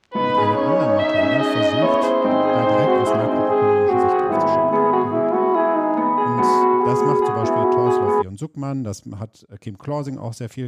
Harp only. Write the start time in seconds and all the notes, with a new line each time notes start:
0.15 B3
0.38 G#4
0.57 C#4
0.78 G#4
1.20 C#4
1.40 G#4
1.83 B3
2.03 G#4
2.24 C4
2.45 G#4
2.86 C4
3.07 G#4
3.27 C4
3.68 G#4
3.90 C4
4.11 G#4
4.32 B3
4.52 G#4
4.73 B3
4.93 G#4
5.34 B3
5.55 G#4
5.97 B3
6.17 G#4
6.38 B3
6.60 F#4
7.01 B3
7.22 G#4
7.43 B3
7.86 G#4
8.07 B3